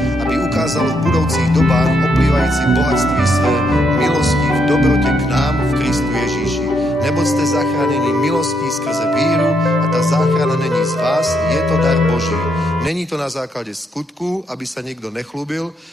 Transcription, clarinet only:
6.14 F#4
6.70 D5
7.25 C5
7.52 B4
7.80 A4
8.05 G4
8.32 G4
8.86 E5
9.38 D5
9.65 C5
9.92 B4
10.18 A4
10.45 G4
10.71 B4
10.98 D#5
11.51 C#5
11.78 B4
12.05 A#4
12.31 G#4

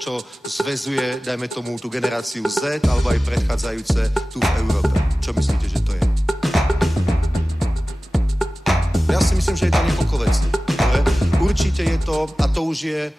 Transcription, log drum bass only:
2.84 C#2
3.11 C#2
4.43 D#2
4.70 C#2
4.84 C2
4.96 C#2
5.37 C#2
5.76 G#1
6.55 C#2
6.82 D#2
6.96 F2
7.08 D#2
7.35 D#2
8.67 F2
8.95 D#2
9.09 C#2
9.21 D#2
9.62 D#2
10.01 G#1
10.80 G#1
11.07 C2
11.21 E2
11.33 C#2
11.60 C#2

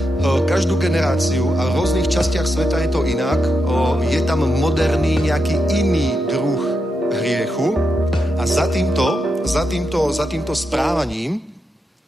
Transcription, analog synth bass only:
Already playing: C2
0.19 F2
1.84 C2
2.05 C2
3.32 D#2
4.80 D#2
5.01 D#2
7.76 D#2
7.97 D#2
9.45 A#1
9.61 C2

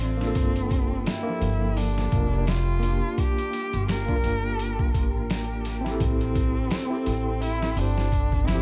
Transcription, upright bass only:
Already playing: A1
0.36 G1
1.41 G1
2.12 F1
3.74 G1
4.24 G1
5.14 A1
6.00 A1
7.07 A1
7.77 G1

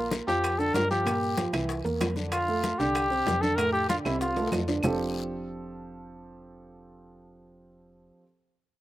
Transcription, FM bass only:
Already playing: A#1
0.28 F2
0.74 G2
1.53 C2
1.85 E2
2.01 F2
2.80 C2
3.27 F2
4.05 C2
4.52 F2
4.84 F1

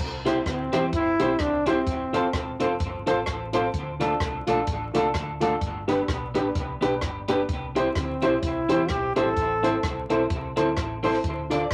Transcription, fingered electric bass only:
0.00 C2
0.46 D2
0.73 E2
0.93 G1
1.20 B1
1.40 C2
1.87 F1
2.34 E1
2.60 F1
2.80 G1
3.07 A1
3.27 A1
3.74 D2
4.20 C2
4.47 B1
4.67 A1
4.95 C2
5.15 D2
5.61 G1
6.09 B1
6.35 A1
6.55 C2
6.82 B1
7.02 G1
7.49 C2
7.96 D2
8.24 B1
8.43 C2
8.70 E2
8.90 B1
9.17 A1
9.37 A1
9.83 C2
10.10 B1
10.30 C2
10.58 D2
10.77 A1
11.24 D2

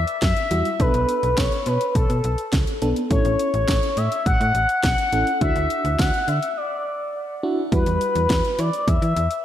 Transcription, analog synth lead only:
Already playing: E5
0.22 E5
0.80 B4
1.38 C#5
1.67 B4
1.95 A4
3.11 C#5
3.97 E5
4.26 F#5
4.84 F#5
5.41 E5
5.99 F#5
6.28 E5
6.57 D5
7.72 B4
8.59 D5
8.88 E5

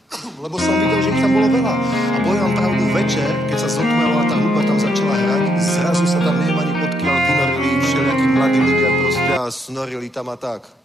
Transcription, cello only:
0.59 D#4
1.12 C4
1.65 A#3
2.19 G#3
3.81 A#3
4.35 G#3
4.89 G3
5.45 F3
7.06 F4
7.59 C#4
8.12 C4
8.61 G#4
9.16 F4

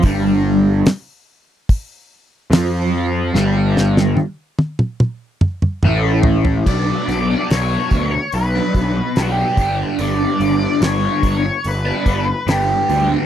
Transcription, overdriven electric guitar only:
0.04 G2 G3
2.52 F3 F4
3.35 G2 G3
5.85 A2 A3
6.67 B2 F#3 B3 D4
7.29 F#3 B3 D4
7.51 B2 F#3 B3 D4
7.72 F#3 B3 D4
8.14 muted overdriven electric guitar stroke
8.55 F#3 B3 D4
8.75 B2 F#3 B3 D4
8.97 muted overdriven electric guitar stroke
9.17 B2 F#3 B3 D4
9.59 G2 D3 G3 B3 D4
9.81 G3 B3 D4
10.00 G2 D3 G3 B3 D4
10.61 G3 B3 D4
10.81 G2 D3 G3 B3 D4
11.03 G3 B3 D4
11.45 muted overdriven electric guitar stroke
11.85 G3 B3 D4
12.06 D3 G3 B3 D4
12.28 muted overdriven electric guitar stroke
12.47 G2 D3 G3 B3 D4
12.88 D3 G3 B3 D4
13.09 G3 B3 D4

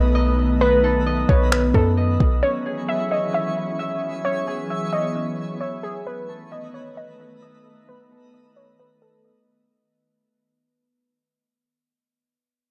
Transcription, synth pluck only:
Already playing: D#5
0.61 B4
1.29 C#5
1.52 B4
1.75 A4
2.43 C#5
2.89 E5
3.12 D#5
3.34 E5
4.25 C#5
4.93 D#5
5.61 C#5
5.83 G#4
6.07 B4
6.52 D#5
6.74 C#5
6.97 D#5
7.89 B4
8.56 C#5
8.79 B4
9.02 A4

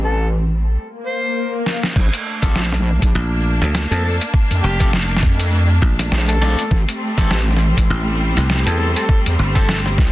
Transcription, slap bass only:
3.15 A#1
3.61 D2
3.91 F2
4.64 F1
5.82 A#1
7.90 A1
8.37 C2
8.67 E2
9.39 G1

